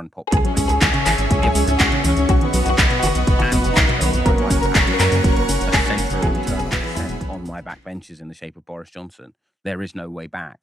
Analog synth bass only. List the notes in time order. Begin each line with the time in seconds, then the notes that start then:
0.32 C#2
0.57 C#2
0.69 C#2
0.81 C#2
1.06 G#1
1.18 G#1
1.31 C#2
1.43 C#2
1.55 C#2
1.67 C#2
1.80 C#2
2.04 C#2
2.17 C#2
2.29 B1
2.53 B1
2.66 B1
2.78 B1
3.03 F#1
3.15 B1
3.27 F#1
3.40 F#1
3.52 F#1
3.64 F#1
3.76 B1
4.01 B1
4.13 B1
4.26 F#1
4.50 F#1
4.63 F#1
4.75 F#1
5.00 F#2
5.12 F#2
5.24 F#1
5.36 F#1
5.49 F#1
5.61 F#1
5.73 F#1
5.98 F#1
6.10 F#1
6.22 E1
6.47 E1
6.59 E1
6.72 E1
6.96 E2
7.09 E1
7.21 B1
7.33 B1
7.45 B1
7.58 B1
7.70 E1
7.95 E1
8.07 E1